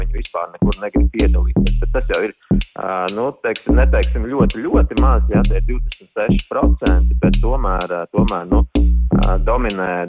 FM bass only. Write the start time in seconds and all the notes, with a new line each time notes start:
Already playing: D#1
0.62 D#1
0.96 A#1
1.20 A#1
1.56 D#1
2.51 D#1
3.69 A#1
4.40 D#1
4.74 A#1
4.97 A#1
5.35 D#1
6.29 D#1
6.63 A#1
6.86 A#1
7.24 D#1
8.18 D#1
8.52 A#1
8.75 A#1
9.12 D#1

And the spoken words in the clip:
viņi vispār nekur negrib piedalīties. Bet tas jau ir, nu, teiksim, neteiksim ļoti, ļoti maz, ja tie ir 26%, bet tomēr, tomēr nu, dominē,